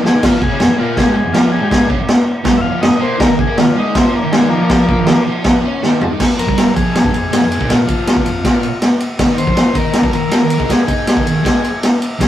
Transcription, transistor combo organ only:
0.07 0.24 G#4 loud
0.25 0.42 F4 loud
0.43 0.59 G#4 loud
0.60 0.78 G#4 medium
0.80 0.97 F4 medium
0.97 1.15 G#4 medium
1.12 1.15 G4 medium
1.12 1.34 G#4 loud
1.33 1.52 F4 medium
1.52 1.69 G#4 loud
1.64 1.67 G4 medium
1.70 1.89 G#4 loud
2.57 2.61 E5 medium
2.61 2.81 F5 loud
2.81 3.01 D#5 medium
3.01 3.20 C5 loud
3.20 3.38 A#4 loud
3.41 3.58 G#4 medium
3.60 3.77 F4 loud
3.79 3.96 D#4 medium
3.95 4.13 C4 medium
4.15 4.33 A#3 loud
4.32 4.50 G#3 medium
4.49 5.21 F3 loud
4.49 5.23 A#3 loud
6.39 6.74 A#4 loud
6.76 7.12 G#4 medium
7.14 7.72 G#4 loud
7.71 8.79 F4 medium
9.38 9.77 C5 loud
9.76 10.11 A#4 loud
10.14 10.72 A#4 loud
10.72 11.79 G#4 medium
12.22 12.28 G#4 medium

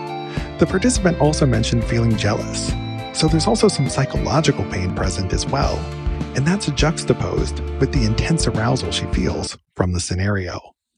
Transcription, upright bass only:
0.37 0.92 D2 loud
0.96 1.79 C2 loud
1.83 2.09 C2 loud
2.13 2.67 A1 loud
2.71 2.97 A1 loud
3.28 3.55 G1 loud
4.16 4.43 D2 medium
5.04 5.30 E2 medium
5.33 5.59 D2 loud
5.62 6.02 D2 loud
6.07 6.75 D2 medium
6.80 7.40 D3 medium
7.38 7.93 D2 medium
7.97 8.23 A1 loud
8.25 8.38 D2 medium
8.40 9.09 F2 medium
9.13 9.47 D2 loud

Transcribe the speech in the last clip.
The participant also mentioned feeling jealous. So there's also some psychological pain present as well, and that's juxtaposed with the intense arousal she feels from the scenario.